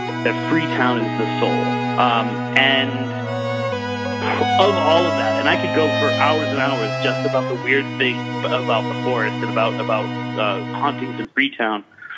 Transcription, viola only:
0.10 1.03 E4 soft
1.01 1.49 D#4 soft
1.47 3.71 B3 soft
3.71 4.65 B3 medium
4.63 5.57 C#4 medium
5.56 6.05 C4 soft
6.06 7.59 C4 soft
7.62 11.25 D#4 soft

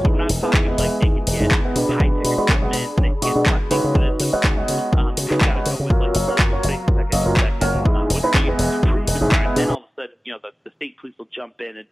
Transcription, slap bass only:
0.05 0.14 E2 loud
0.29 0.38 E1 medium
0.54 0.71 E2 medium
0.78 0.87 E1 medium
1.02 1.12 E2 medium
1.16 muted slap bass stroke soft
1.27 1.36 E1 medium
1.40 1.48 E1 medium
1.51 1.60 E2 loud
1.76 1.85 B2 medium
1.89 1.97 B2 medium
2.00 2.09 B1 medium
2.24 2.34 B2 medium
2.38 muted slap bass stroke soft
2.49 2.66 B1 medium
2.73 2.82 B2 medium
2.98 3.07 B1 medium
3.11 muted slap bass stroke soft
3.22 3.31 B2 medium
3.36 3.43 B2 medium
3.46 3.56 B1 loud
3.71 3.80 C#3 medium
3.84 3.92 C#3 medium
3.95 4.04 C#2 loud
4.20 4.29 C#3 medium
4.33 muted slap bass stroke soft
4.44 4.61 C#2 medium
4.69 4.78 C#3 medium
4.93 5.02 C#2 medium
5.17 5.26 C#3 medium
5.31 5.38 C#3 medium
5.42 5.51 C#2 loud
5.66 5.75 C#3 medium
5.80 5.87 C#3 medium
5.90 5.99 F#2 loud
6.15 6.24 F#1 medium
6.39 6.56 F#2 medium
6.64 6.73 F#1 medium
6.88 6.97 F#2 medium
7.02 muted slap bass stroke soft
7.12 7.21 F#1 medium
7.26 7.33 F#1 medium
7.61 7.70 F#1 medium
7.75 7.82 F#1 medium
7.86 7.95 E2 loud
8.10 8.19 E1 medium
8.34 8.52 E2 medium
8.59 8.68 E1 medium
8.83 8.92 E2 medium
9.07 9.17 E1 medium
9.21 9.28 E1 medium
9.32 9.41 E2 loud
9.56 9.65 B2 medium
9.70 9.75 B2 medium

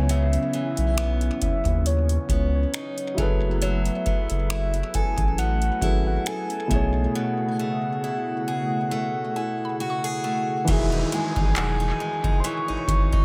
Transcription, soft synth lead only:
0.11 1.38 E5 loud
1.43 1.88 E5 loud
1.87 2.54 C#5 medium
2.55 3.15 C#5 medium
3.63 4.96 E5 loud
4.95 5.38 G#5 loud
5.38 6.03 F#5 loud
6.07 6.29 F#5 medium
6.27 7.15 G#5 loud
7.15 9.76 F#5 medium
9.81 10.72 F#5 loud
10.70 11.16 E5 loud
11.14 12.41 G#5 loud
12.40 12.48 C6 medium
12.46 13.25 C#6 loud

